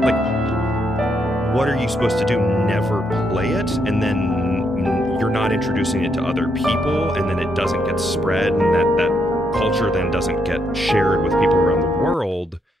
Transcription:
0.02 D2 E5
0.27 A2
0.52 F3
0.76 A3
0.99 B3 D5
1.24 A3
1.50 B3
1.75 A3
1.99 F3 B4
2.28 A2
2.55 F3
2.83 A2
3.10 A1 A4
3.41 E2
3.71 C3
4.00 A3
4.29 B3
4.58 A3
4.85 B3 G4 G5
5.15 A3
5.43 C3 A4 A5
5.74 E2
6.06 C3
6.38 E2
6.64 F1 D5 D6
6.92 G#3
7.16 G4
7.41 G#3
7.64 A#3 C5 C6
7.90 G#3
8.15 D#3
8.38 A#3
8.60 G#3 A#4 A#5
8.86 A#3
9.09 G#3
9.32 A#3
9.54 G#1 C5 C6
9.78 A#3
10.02 G#4
10.24 A#3
10.47 C4
10.69 A#3
10.89 D#3 G#4 G#5
11.12 C4
11.31 A#3 A#4 A#5
11.55 C4
11.77 A#3
12.00 C4

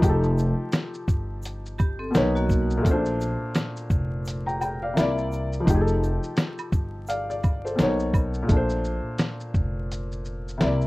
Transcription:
Already playing: F3
0.00 F1 D#4, kick, closed hi-hat, shaker
0.04 G4
0.09 A4
0.23 shaker
0.38 shaker
0.72 snare, closed hi-hat, shaker
0.94 shaker
1.08 G1, kick, shaker
1.43 closed hi-hat, shaker
1.45 shaker
1.66 shaker
1.78 G4, kick, high woodblock, shaker
1.99 C4 A4
2.11 B2 A#3 B4, shaker
2.15 B1 D#4 C#5, snare, closed hi-hat, shaker
2.35 A#3 F#4, shaker
2.49 kick, shaker
2.70 shaker
2.77 A#2
2.82 A#1 A3, kick
2.86 C#4, closed hi-hat, shaker
2.91 D4 C5
3.05 shaker
3.20 shaker
3.55 snare, closed hi-hat, shaker
3.77 shaker
3.90 F1, kick, shaker
4.25 closed hi-hat, shaker
4.28 shaker
4.46 G5 A#5, shaker
4.61 G5, high woodblock, shaker
4.83 D5 F5
4.94 C3 A#3, snare, closed hi-hat, shaker
4.98 C2 E4 D5
5.18 shaker
5.32 shaker
5.53 shaker
5.60 F3
5.65 F1 D#4, kick, closed hi-hat, shaker
5.70 G4
5.74 G#4
5.81 A4
5.88 shaker
6.03 shaker
6.23 shaker
6.37 snare, closed hi-hat, shaker
6.58 high woodblock, shaker
6.72 G1, kick, shaker
7.07 D5 F5, closed hi-hat, shaker
7.10 shaker
7.30 D5, shaker
7.43 kick, high woodblock, shaker
7.65 A4 C5, shaker
7.76 B2 A#3, snare, closed hi-hat, shaker
7.80 B1 D#4 C#5
8.00 shaker
8.14 kick, high woodblock, shaker
8.34 shaker
8.43 A#2
8.48 A#1 A3, kick, closed hi-hat, shaker
8.52 D4
8.57 C5
8.69 shaker
8.84 shaker
9.18 snare, closed hi-hat, shaker
9.40 shaker
9.54 F1, kick, shaker
9.92 closed hi-hat, shaker
10.12 shaker
10.25 shaker
10.48 shaker
10.57 C3 A#3, snare, closed hi-hat, shaker
10.62 C2 E4 D5
10.81 shaker

